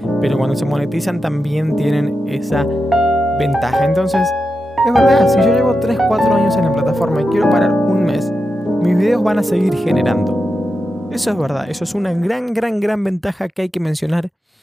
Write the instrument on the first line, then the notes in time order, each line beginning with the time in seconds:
grand piano
0.03 A#2 F3 G#3
0.08 D4
1.68 G#3 A#3 D4
2.50 D#2 D#3 G3 C#4
2.92 F5
3.54 G5
3.73 C#5 G5
4.14 G#5
4.78 A#5
4.95 E2 A#2 G3 C#5 G5
5.00 C#4
5.38 E5
5.99 F#5
6.18 A#2 E3 A#3 C#5 A5
6.50 E5
6.66 C#5
6.81 C5
6.96 A#4
7.12 G4
7.27 E4
7.42 A#2 F3 G#3 D4 D5 G#5
8.66 G#3 A#3 D4
9.07 C5
9.27 A#4
9.48 G#4
9.69 F4
9.89 G2 F3 A#3 B3 D#4